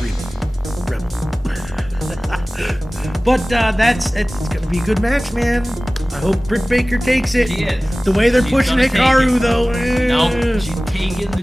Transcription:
Already playing: synth drone F3
0.09 fm bass F1, closed hi-hat
0.19 fm bass F1, synth arpeggio sound F3, open hi-hat
0.31 fm bass F1, closed hi-hat
0.42 synth arpeggio sound D#3, kick, closed hi-hat
0.54 fm bass F1, closed hi-hat
0.65 fm bass G1, synth arpeggio sound D#3, open hi-hat
0.77 fm bass F1, synth arpeggio sound F3, open hi-hat
0.87 kick, closed hi-hat
0.99 fm bass A#1, synth arpeggio sound F3, closed hi-hat
1.10 fm bass A#1, open hi-hat
1.22 fm bass A#1, synth arpeggio sound D#3, closed hi-hat
1.33 kick, closed hi-hat
1.45 fm bass F1, synth arpeggio sound D#3, closed hi-hat
1.56 fm bass F1, synth arpeggio sound F3, open hi-hat
1.68 fm bass F1, closed hi-hat
1.78 synth arpeggio sound F3, kick, closed hi-hat
1.90 fm bass F1, closed hi-hat
2.01 fm bass F1, synth arpeggio sound D#3, open hi-hat
2.13 fm bass F1, closed hi-hat
2.24 synth arpeggio sound D#3, kick, closed hi-hat
2.36 fm bass F1, synth arpeggio sound F3, closed hi-hat
2.46 fm bass F1, open hi-hat
2.59 fm bass F1, synth arpeggio sound F3, open hi-hat
2.69 kick, closed hi-hat
2.81 fm bass G1, synth arpeggio sound D#3, closed hi-hat
2.92 fm bass G1, open hi-hat
3.04 fm bass G1, synth arpeggio sound D#3, closed hi-hat
3.15 synth arpeggio sound F3, kick, closed hi-hat
3.27 fm bass F1, closed hi-hat
3.38 fm bass F1, synth arpeggio sound F3, open hi-hat
3.50 fm bass F1, closed hi-hat
3.60 synth arpeggio sound D#3, kick, closed hi-hat
3.72 fm bass F1, closed hi-hat
3.83 fm bass F1, synth arpeggio sound D#3, open hi-hat
3.95 fm bass F1, synth arpeggio sound F3, closed hi-hat
4.06 kick, closed hi-hat
4.18 fm bass F1, synth arpeggio sound F3, closed hi-hat
4.28 fm bass G1, open hi-hat
4.40 fm bass F1, synth arpeggio sound D#3, open hi-hat
4.51 kick, closed hi-hat
4.63 fm bass A#1, synth arpeggio sound D#3, closed hi-hat
4.74 fm bass A#1, synth arpeggio sound F3, open hi-hat
4.86 fm bass A#1, closed hi-hat
4.96 synth arpeggio sound F3, kick, closed hi-hat
5.09 fm bass F1, closed hi-hat
5.19 fm bass F1, synth arpeggio sound D#3, open hi-hat
5.31 fm bass F1, closed hi-hat
5.42 synth arpeggio sound D#3, kick, closed hi-hat
5.54 fm bass F1, synth arpeggio sound F3, closed hi-hat
5.65 fm bass F1, open hi-hat
5.77 fm bass F1, synth arpeggio sound F3, closed hi-hat
5.87 kick, closed hi-hat
5.99 fm bass F1, synth arpeggio sound D#3, closed hi-hat
6.10 fm bass F1, open hi-hat
6.22 fm bass F1, synth arpeggio sound D#3, open hi-hat
6.33 synth arpeggio sound F3, kick, closed hi-hat
6.45 fm bass G1, closed hi-hat
6.56 fm bass D#1, synth arpeggio sound G3, open hi-hat
6.68 fm bass D#1, closed hi-hat
6.78 synth arpeggio sound F3, kick, closed hi-hat
6.90 fm bass F1, closed hi-hat
7.01 fm bass F1, synth arpeggio sound F4, open hi-hat
7.13 fm bass F1, synth arpeggio sound F3, closed hi-hat
7.24 kick, closed hi-hat
7.36 fm bass F1, synth arpeggio sound F3, closed hi-hat
7.46 fm bass F1, open hi-hat
7.59 fm bass F1, synth arpeggio sound D#3, closed hi-hat
7.69 kick, closed hi-hat
7.81 fm bass F1, synth arpeggio sound D#3, closed hi-hat
7.92 fm bass G1, synth arpeggio sound F3, open hi-hat
8.04 fm bass F1, open hi-hat
8.15 synth arpeggio sound F3, kick, closed hi-hat
8.27 fm bass A#1, closed hi-hat
8.37 fm bass A#1, synth arpeggio sound D#3, open hi-hat
8.50 fm bass A#1, closed hi-hat
8.60 synth arpeggio sound D#3, kick, closed hi-hat
8.72 fm bass F1, synth arpeggio sound F3, closed hi-hat
8.83 fm bass F1, open hi-hat
8.95 fm bass F1, synth arpeggio sound F3, closed hi-hat
9.06 kick, closed hi-hat
9.18 fm bass F1, synth arpeggio sound D#3, closed hi-hat
9.28 fm bass F1, open hi-hat
9.40 fm bass F1, synth arpeggio sound D#3, closed hi-hat
9.51 synth arpeggio sound F3, kick, closed hi-hat
9.63 fm bass F1, closed hi-hat
9.74 fm bass F1, synth arpeggio sound F3, open hi-hat
9.86 fm bass F1, open hi-hat
9.97 synth arpeggio sound D#3, kick, closed hi-hat
10.09 fm bass G1, closed hi-hat
10.19 fm bass G1, synth arpeggio sound D#3, open hi-hat
10.31 fm bass G1, synth arpeggio sound F3, closed hi-hat
10.42 kick, closed hi-hat
10.54 fm bass F1, synth arpeggio sound F3, closed hi-hat
10.65 fm bass F1, open hi-hat
10.77 fm bass F1, synth arpeggio sound D#3, closed hi-hat
10.87 kick, closed hi-hat
10.99 fm bass F1, synth arpeggio sound D#3, closed hi-hat
11.10 fm bass F1, synth arpeggio sound F3, open hi-hat
11.22 fm bass F1, closed hi-hat
11.33 synth arpeggio sound F3, kick, closed hi-hat

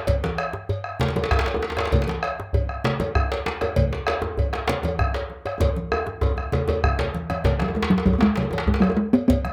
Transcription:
0.07 bombo low, cowbell, djembe slap, djembe bass, low conga
0.24 djembe slap, high conga
0.38 bombo rim, cowbell
0.53 bombo rim, djembe slap, djembe tone
0.69 cowbell, djembe bass
0.84 bombo rim
1.00 bombo rim, cowbell, djembe slap, low conga
1.08 djembe slap
1.16 cowbell, djembe slap, high conga, djembe tone
1.24 djembe slap
1.31 bombo rim, bombo low, djembe slap, high conga, djembe bass
1.39 djembe slap
1.46 bombo rim, cowbell, djembe slap
1.54 djembe tone
1.62 djembe slap, high conga
1.70 djembe slap
1.77 bombo rim, cowbell, djembe slap, djembe tone
1.79 djembe slap
1.85 djembe slap
1.92 bombo low, cowbell, djembe slap, djembe tone, low conga, djembe bass
2.02 djembe slap
2.08 djembe slap, high conga
2.23 bombo rim, cowbell
2.38 bombo rim, djembe slap, djembe tone
2.53 bombo low, cowbell, djembe bass
2.69 bombo rim
2.84 bombo rim, cowbell, djembe slap, low conga
3.00 cowbell, djembe slap, djembe tone, high conga
3.15 bombo rim, bombo low, high conga, djembe bass
3.32 bombo rim, cowbell, djembe slap
3.46 djembe slap, high conga
3.61 bombo rim, cowbell, djembe slap, djembe tone
3.76 bombo low, cowbell, djembe slap, low conga, djembe bass
3.93 djembe slap
4.07 bombo rim, cowbell, djembe slap
4.22 bombo rim, djembe slap, djembe tone
4.37 bombo low, cowbell, djembe bass
4.53 bombo rim, djembe slap
4.68 bombo rim, cowbell, djembe slap, low conga
4.83 cowbell, djembe slap, djembe tone, high conga
4.99 bombo rim, bombo low, high conga, djembe bass
5.14 bombo rim, cowbell, djembe slap
5.30 high conga
5.45 bombo rim, cowbell, djembe slap, djembe tone
5.60 bombo low, cowbell, djembe tone, djembe bass, low conga
5.76 high conga
5.92 bombo rim, djembe tone
6.07 bombo rim, djembe slap, djembe tone, high conga
6.21 bombo low, cowbell, djembe slap, djembe tone, high conga, djembe bass
6.37 bombo rim, djembe slap, high conga
6.52 cowbell, djembe tone, low conga
6.68 cowbell, djembe slap, djembe tone, low conga
6.84 bombo rim, bombo low, djembe bass, low conga
6.99 bombo rim, cowbell, djembe slap, low conga
7.14 bombo rim, high conga
7.30 bombo rim, cowbell, djembe slap, high conga, djembe tone
7.44 bombo low, cowbell, djembe slap, low conga, djembe bass
7.59 talking drum F#3, bombo rim, djembe slap, high conga
7.68 djembe tone
7.75 talking drum G#3, djembe tone
7.82 djembe slap
7.90 talking drum F#3, bombo rim, djembe slap, djembe tone, high conga
7.98 djembe slap
8.06 talking drum F#3, bombo low, cowbell, djembe slap, djembe tone, djembe bass
8.13 djembe tone
8.19 talking drum G#3 B3, bombo rim, djembe slap
8.36 talking drum F#3, bombo rim, cowbell, djembe slap, low conga
8.43 djembe tone
8.51 bombo rim, djembe slap, djembe tone, high conga
8.53 cowbell, djembe tone
8.58 djembe slap
8.66 talking drum G#3, bombo low, djembe bass
8.74 djembe slap
8.80 talking drum F#3 G#3, bombo rim, cowbell, djembe tone
8.85 high conga
8.90 djembe tone
8.97 talking drum G#3, djembe slap
9.13 talking drum B3, bombo rim, cowbell, djembe slap, djembe tone
9.28 talking drum B3, bombo low, cowbell, djembe bass, low conga
9.45 bombo rim, high conga

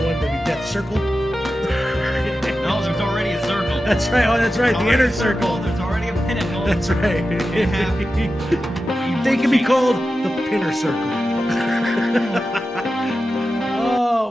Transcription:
Already playing: fingered electric bass A#1, grand piano A#2 A#3 D4 F4 D5 F5, string section D3 F3 A#3 F4, lead electric guitar D5
0.21 lead electric guitar F5, kick, closed hi-hat
0.45 grand piano A#3 D4 F4 A#4, snare, clap, closed hi-hat
0.71 fingered electric bass A#1, open hi-hat
0.95 fingered electric bass C2, grand piano C3 C4 D#4 G4 D#5, string section D#3 G3 C4 G4, lead electric guitar G4, kick, closed hi-hat
1.20 closed hi-hat
1.34 lead electric guitar A#4
1.44 grand piano C4 D#4 G4 D5, snare, clap, closed hi-hat
1.69 fingered electric bass C2, lead electric guitar C5, kick, closed hi-hat
1.94 fingered electric bass C2, grand piano C4 D#4 G4 D#5, kick, closed hi-hat
2.18 kick, closed hi-hat
2.32 lead electric guitar C5
2.42 grand piano C4 D#4 G4 D#5, lead electric guitar C5, snare, clap, closed hi-hat
2.68 fingered electric bass G#1, lead electric guitar D5, open hi-hat
2.93 fingered electric bass A#1, grand piano A#2 A#3 D4 F4 C5, string section D3 F3 A#3 F4, closed hi-hat
3.01 grand piano D5
3.18 closed hi-hat
3.43 grand piano A#3 D4 F4 D5, snare, clap, closed hi-hat
3.67 fingered electric bass A#1, kick, closed hi-hat
3.92 fingered electric bass A#1, grand piano A#3 D4 F4 G#4, kick, closed hi-hat
4.17 kick, closed hi-hat
4.42 grand piano A#3 D4 F4 D5, snare
4.55 high tom
4.67 fingered electric bass G#1, mid tom
4.79 floor tom
4.91 fingered electric bass A#1, steel-string acoustic guitar A#2 D3 F3 A#3 D4 A#4, string section D3 F3 A#3 F4, kick, crash
5.16 grand piano F3 A#3 D4, steel-string acoustic guitar F3 A#3 D4 A#4, closed hi-hat
5.41 steel-string acoustic guitar A#2 D3 F3 A#3 D4 A#4, snare, clap, closed hi-hat
5.66 fingered electric bass A#1, steel-string acoustic guitar F3 A#3 D4 A#4, kick, closed hi-hat
5.91 steel-string acoustic guitar F3 A#3 D4 A#4, kick, closed hi-hat
6.15 fingered electric bass G#1, grand piano F3 A#3 D4, steel-string acoustic guitar F3 A#3 D4 A#4, kick, closed hi-hat
6.40 steel-string acoustic guitar A#2 D3 F3 A#3 D4 A#4, snare, clap, closed hi-hat
6.65 fingered electric bass G#1, steel-string acoustic guitar F3 A#3 D4 A#4, kick, open hi-hat
6.88 fingered electric bass A#1, steel-string acoustic guitar A#2 D3 F3 A#3 D4 A#4, grand piano F3 A#3 D4, string section G4, kick, closed hi-hat
7.02 snare
7.14 steel-string acoustic guitar F3 A#3 D4 A#4, closed hi-hat
7.39 steel-string acoustic guitar A#2 D3 F3 A#3 D4 A#4, snare, clap, closed hi-hat
7.63 fingered electric bass A#1, steel-string acoustic guitar F3 A#3 D4 A#4, kick, closed hi-hat
7.88 steel-string acoustic guitar F3 A#3 D4 A#4, kick, closed hi-hat
8.13 fingered electric bass D2, steel-string acoustic guitar F3 A#3 D4 A#4, kick, closed hi-hat
8.38 steel-string acoustic guitar A#2 D3 F3 A#3 D4 A#4, snare
8.51 high tom
8.63 steel-string acoustic guitar F3 A#3 D4 A#4, mid tom
8.76 floor tom
8.87 grand piano C3 D#4 G4 C5, lead electric guitar C4, string section D#4 G4 C5 G5
9.15 lead electric guitar A#3
9.37 grand piano D#4 G4 C5
9.64 lead electric guitar C4
9.87 grand piano D#4 G4 C5
10.37 grand piano D#4 G4 C5, lead electric guitar D#4
10.62 lead electric guitar D#4
10.86 grand piano G2 A#3 D4 F4 G4 C5, lead electric guitar D4, string section F4 A#4 D5
10.94 grand piano D5
11.11 lead electric guitar A#3
11.37 grand piano A#3 D4 F4 G4 C5
11.60 lead electric guitar A#3
11.85 lead electric guitar A#3, grand piano A#3 D4 F4 G4 C5
12.35 grand piano A#3 D4 F4 G4 D5
12.84 grand piano G2 D#4 G4 C5, string section G3 D#4 G4 C5, lead electric guitar C4
13.11 lead electric guitar A#3
13.34 grand piano D#4 G4 C5
13.61 lead electric guitar C4
13.84 grand piano D#4 G4 C5

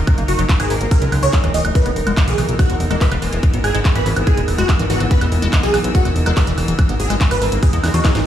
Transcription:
Already playing: string section A#3 D#4 D#5 A#5, ambient pad D#4 A#4
0.07 acid bass D#3, kick, closed hi-hat, high woodblock
0.18 analog synth bass F#1, acid bass A#3, closed hi-hat
0.28 analog synth bass F#1, supersaw synth F#4, open hi-hat
0.39 analog synth bass F#1, acid bass F#3, closed hi-hat, high woodblock
0.49 kick, clap, closed hi-hat
0.60 analog synth bass G#1, acid bass D#3, supersaw synth G#4, closed hi-hat, high woodblock
0.70 analog synth bass G#1, acid bass D#3, wobble bass A#3, open hi-hat
0.81 analog synth bass G#1, wobble bass A#3, closed hi-hat
0.91 wobble bass G#3, supersaw synth A#4, kick, closed hi-hat, high woodblock
1.02 analog synth bass C#2, acid bass F#3, closed hi-hat
1.12 analog synth bass C#2, acid bass F#3, open hi-hat, high woodblock
1.23 analog synth bass C#2, acid bass D#3, supersaw synth C#5, closed hi-hat
1.33 kick, clap, closed hi-hat
1.44 analog synth bass D#1, acid bass E3, closed hi-hat, high woodblock
1.54 analog synth bass D#1, acid bass E3, supersaw synth D#5, open hi-hat
1.65 analog synth bass D#1, acid bass A#3, closed hi-hat, high woodblock
1.75 acid bass E3, string section B3, supersaw synth B4, kick, closed hi-hat
1.81 string section E3
1.86 analog synth bass E1, acid bass B3, closed hi-hat, high woodblock
1.96 analog synth bass E1, open hi-hat
2.07 analog synth bass E1, acid bass G#3, closed hi-hat, high woodblock
2.17 kick, clap, closed hi-hat
2.24 analog synth bass B1, acid bass E3, supersaw synth G#4, string section E6, closed hi-hat
2.38 analog synth bass B1, acid bass E3, open hi-hat, high woodblock
2.49 analog synth bass B1, closed hi-hat
2.59 supersaw synth F#4, kick, closed hi-hat, high woodblock
2.70 analog synth bass E1, acid bass G#3, closed hi-hat
2.80 analog synth bass E1, open hi-hat
2.91 analog synth bass E1, acid bass G#3, wobble bass A#3, closed hi-hat, high woodblock
3.01 supersaw synth B4, kick, clap, closed hi-hat
3.12 analog synth bass E1, acid bass E3, closed hi-hat, high woodblock
3.22 analog synth bass E1, acid bass E3, wobble bass G#3, open hi-hat
3.33 analog synth bass E1, acid bass E3, closed hi-hat
3.43 acid bass E3, kick, closed hi-hat, high woodblock
3.54 analog synth bass G#1, acid bass B3, closed hi-hat
3.64 analog synth bass G#1, supersaw synth G#4, open hi-hat, high woodblock
3.75 analog synth bass G#1, acid bass G#3, closed hi-hat
3.85 kick, clap, closed hi-hat
3.95 analog synth bass G#1, acid bass E3, wobble bass G#3, supersaw synth B4, closed hi-hat, high woodblock
4.06 analog synth bass G#1, acid bass E3, wobble bass G#3, open hi-hat
4.16 analog synth bass G#1, closed hi-hat, high woodblock
4.27 supersaw synth G#4, kick, closed hi-hat
4.37 analog synth bass E1, acid bass G#3, closed hi-hat
4.48 analog synth bass E1, open hi-hat, high woodblock
4.58 analog synth bass E1, acid bass G#3, supersaw synth F#4, closed hi-hat
4.69 kick, clap, closed hi-hat, high woodblock
4.79 analog synth bass G#1, acid bass E3, closed hi-hat
4.90 analog synth bass G#1, acid bass E3, supersaw synth F#4, open hi-hat
5.00 analog synth bass G#1, acid bass E3, closed hi-hat, high woodblock
5.11 acid bass E3, supersaw synth B4, kick, closed hi-hat
5.21 analog synth bass E1, acid bass B3, closed hi-hat, high woodblock
5.32 analog synth bass E1, open hi-hat
5.42 analog synth bass E1, acid bass G#3, closed hi-hat
5.53 kick, clap, closed hi-hat, high woodblock
5.63 analog synth bass B1, acid bass E3, supersaw synth G#4, closed hi-hat
5.74 analog synth bass B1, acid bass E3, open hi-hat, high woodblock
5.84 analog synth bass B1, closed hi-hat
5.95 supersaw synth F#4, kick, closed hi-hat
6.05 analog synth bass E1, acid bass G#3, closed hi-hat, high woodblock
6.16 analog synth bass E1, open hi-hat
6.26 analog synth bass E1, acid bass G#3, wobble bass A#3, closed hi-hat, high woodblock
6.37 supersaw synth B4, kick, clap, closed hi-hat
6.47 analog synth bass E1, acid bass E3, closed hi-hat
6.58 analog synth bass E1, acid bass E3, open hi-hat, high woodblock
6.68 analog synth bass E1, acid bass E3, closed hi-hat
6.79 acid bass E3, kick, closed hi-hat, high woodblock
6.89 analog synth bass G#1, acid bass B3, closed hi-hat
7.00 analog synth bass G#1, supersaw synth G#4, open hi-hat
7.10 analog synth bass G#1, acid bass G#3, closed hi-hat, high woodblock
7.21 kick, clap, closed hi-hat
7.31 analog synth bass G#1, acid bass E3, supersaw synth B4, closed hi-hat, high woodblock
7.42 analog synth bass G#1, acid bass E3, wobble bass A#3, open hi-hat
7.52 analog synth bass G#1, wobble bass A#3, closed hi-hat
7.63 wobble bass G#3, supersaw synth G#4, kick, closed hi-hat, swell, high woodblock
7.73 analog synth bass E2, acid bass G#3, closed hi-hat
7.84 analog synth bass E2, snare, open hi-hat, high woodblock
7.94 analog synth bass E2, acid bass E3, supersaw synth F#4, closed hi-hat
8.05 acid bass E3, kick, snare, clap, closed hi-hat
8.15 analog synth bass G#1, acid bass E3, snare, closed hi-hat, high woodblock

